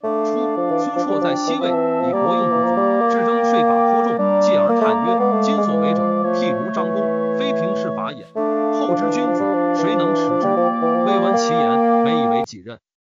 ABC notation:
X:1
M:4/4
L:1/16
Q:1/4=116
K:Dm
V:1 name="Flute section"
f8 g4 a4 | b4 b4 g4 g4 | b4 b4 f8 | e4 e8- e2 z2 |
f16 | g16 |]
V:2 name="Oboe"
d12 e4 | d12 d4 | d4 d4 d8 | ^c4 c8- c2 z2 |
d16- | d16 |]
V:3 name="Clarinet"
D12 C4 | B,16 | G,4 B,4 ^G,8 | A,12- A,2 z2 |
D16 | B,16 |]
V:4 name="Bassoon" clef=bass
A,4 F, E,2 F, G, F,2 E, F, E,2 F, | G, F,2 E, F, G,2 B,8- B, | D4 B, A,2 B, =B, A,2 ^G, E,2 F,2 | F,3 z E,8- E,2 z2 |
A,4 F, E,2 F, G, F,2 E, F, E,2 F, | G, F,2 E, F, G,2 B,8- B, |]